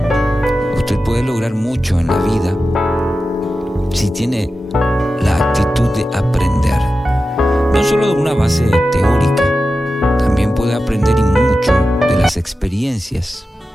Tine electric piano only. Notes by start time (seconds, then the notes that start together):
Already playing: B2 B3 D4 A4 D5
0.09 B2 B3 D4 A4 C#5
2.08 F#3 C#4 E4 G#4 A4
2.75 F#3 C#4 E4 G#4 A4
4.74 B2 B3 D4 A4 B4
4.81 C#5
5.39 B2 B3 D4 A4 C#5
6.39 B5
6.72 G#5
7.05 F#5
7.38 C#3 B3 E4 G#4 C#5
9.02 C#3 B3 E4 G#4 C#5
10.02 B2 B3 C#4 A4 C#5
10.09 D4
11.67 B2 B3 D4 A4 C#5